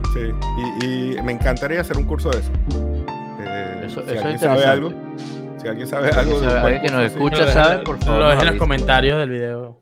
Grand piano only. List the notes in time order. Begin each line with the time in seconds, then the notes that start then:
0.04 D6
0.42 A#5
0.64 A5
1.17 G5
1.40 F5
3.08 A5
3.46 F5
4.22 G5
6.13 D#5
6.72 F5
7.26 G5
7.47 G#5